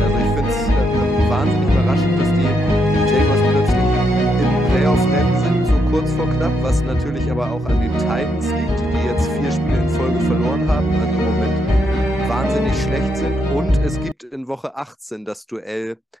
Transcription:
Already playing: double bass section G#1, ambient pad D#3 D#4 G#4 B4, trombone section D#3 B3, cello section G#3, french horn section G#4, violin section G#5, impact
0.18 double bass section G#1, viola section B3 D#4, violin section D#5, felt piano G#5
0.43 cello section A#3, viola section B3 D#4, french horn section A#4, violin section D#5 A#5
0.68 double bass section G#1, cello section G#3, viola section B3 D#4, french horn section G#4, violin section D#5 G#5, taiko
0.93 viola section B3 D#4, violin section D#5, taiko low
1.17 double bass section G#1, viola section B3 D#4, violin section D#5, taiko low
1.43 cello section F#3, viola section B3 D#4, french horn section F#4, violin section D#5 F#5
1.67 double bass section G#1, cello section F3, viola section B3 D#4, french horn section F4, violin section D#5 F5, taiko
1.93 viola section B3 D#4, violin section D#5
2.18 double bass section G#1, viola section B3 D#4, violin section D#5
2.43 cello section D#3, viola section B3 D#4, french horn section D#4, violin section D#5
2.68 double bass section G#1, cello section G#3, viola section B3 D#4, french horn section G#4, violin section D#5 G#5, taiko
2.93 viola section B3 D#4, violin section D#5, taiko low
3.18 double bass section G#1, viola section B3 D#4, violin section D#5, taiko low
3.43 viola section B3 D#4, violin section D#5
3.68 double bass section B1, ambient pad D#3 D#4 F#4 B4, trombone section D#3 B3, cello section F#3, viola section B3 D#4, french horn section F#4, violin section D#5 F#5, felt piano F#5, taiko
3.92 viola section B3 D#4, violin section D#5
4.18 double bass section B1, viola section B3 D#4, violin section D#5
4.43 cello section G#3, viola section B3 D#4, french horn section G#4, violin section D#5 G#5
4.68 double bass section B1, cello section F#3, viola section B3 D#4, french horn section F#4, violin section D#5 F#5, taiko
4.93 viola section B3 D#4, violin section D#5, taiko low
5.18 double bass section B1, viola section B3 D#4, violin section D#5, taiko low
5.42 cello section F3, viola section B3 D#4, french horn section F4, violin section D#5 F5
5.68 double bass section B1, cello section D#3, viola section B3 D#4, french horn section D#4, violin section D#5, taiko
5.93 viola section B3 D#4, violin section D#5
6.17 double bass section B1, viola section B3 D#4, violin section D#5
6.43 viola section B3 D#4, violin section D#5
6.68 double bass section B1, viola section B3 D#4, violin section D#5, taiko
6.93 viola section B3 D#4, violin section D#5, taiko low
7.18 double bass section B1, viola section B3 D#4, violin section D#5, taiko low
7.43 viola section B3 D#4, violin section D#5
7.68 double bass section D#2, ambient pad D#3 D#4 A#4 D#5, trombone section D#3 A#3, cello section F#3, viola section A#3 D#4, french horn section F#4, violin section D#5 F#5, taiko
7.93 viola section A#3 D#4, felt piano D#4 D#5, violin section D#5
8.18 double bass section D#2, viola section A#3 D#4, violin section D#5
8.43 cello section A#3, viola section A#3 D#4, french horn section A#4, violin section D#5 A#5
8.67 double bass section D#2, cello section G#3, viola section A#3 D#4, french horn section G#4, violin section D#5 G#5, taiko
8.93 viola section A#3 D#4, felt piano A#3 A#4, violin section D#5, taiko low
9.18 double bass section D#2, viola section A#3 D#4, violin section D#5, taiko low
9.42 cello section F#3, viola section A#3 D#4, french horn section F#4, violin section D#5 F#5
9.68 double bass section D#2, cello section F3, viola section A#3 D#4, french horn section F4, violin section D#5 F5, taiko
9.93 viola section A#3 D#4, violin section D#5
10.18 double bass section D#2, viola section A#3 D#4, violin section D#5
10.43 cello section D#3, viola section A#3 D#4, french horn section D#4, violin section D#5
10.67 double bass section D#2, cello section F#3, viola section A#3 D#4, french horn section F#4, violin section D#5 F#5, taiko
10.92 viola section A#3 D#4, violin section D#5
11.17 double bass section D#2, viola section A#3 D#4, felt piano A#4, violin section D#5
11.43 viola section A#3 D#4, violin section D#5
11.68 double bass section C2, trombone section D#3 G3, ambient pad D#3 D#4 G4 D#5, cello section G3, viola section C4 D#4, french horn section G4, violin section D#5 G5, taiko
11.93 viola section C4 D#4, violin section D#5
12.18 double bass section C2, viola section C4 D#4, violin section D#5
12.43 cello section A3, viola section C4 D#4, felt piano D#4 D#5, french horn section A4, violin section D#5 A5
12.68 double bass section C2, cello section G3, viola section C4 D#4, french horn section G4, violin section D#5 G5, taiko
12.94 viola section C4 D#4, violin section D#5
13.18 double bass section C2, viola section C4 D#4, violin section D#5
13.43 cello section F3, viola section C4 D#4, french horn section F4, violin section D#5 F5
13.68 double bass section C2, cello section D#3, viola section C4 D#4, french horn section D#4, violin section D#5, taiko
13.93 viola section C4 D#4, violin section D#5

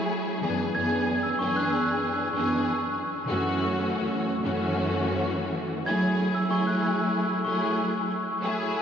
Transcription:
Already playing: string section F#3 A3 E4 G#4
0.41 string section F#2 E3 B3 D4 G#4
0.73 string section F#2 E3 B3 D4 G#4, glockenspiel G#6
1.23 glockenspiel E6
1.39 string section F#2 E3 B3 D4 G#4, glockenspiel C#6
1.56 glockenspiel F#6
1.70 glockenspiel E6
2.33 string section F#2 E3 B3 D4 G#4, glockenspiel C#6
3.26 string section F#2 E3 A3 C#4 F#4
4.42 string section F#2 E3 A3 C#4 F#4
5.85 string section F#3 A3 E4 G#4, glockenspiel G#6
6.35 glockenspiel E6
6.47 string section F#3 A3 E4 G#4, glockenspiel C#6
6.67 glockenspiel F#6
6.82 glockenspiel E6
7.44 string section F#3 A3 E4 G#4, glockenspiel C#6
8.41 string section F#3 A3 E4 G#4

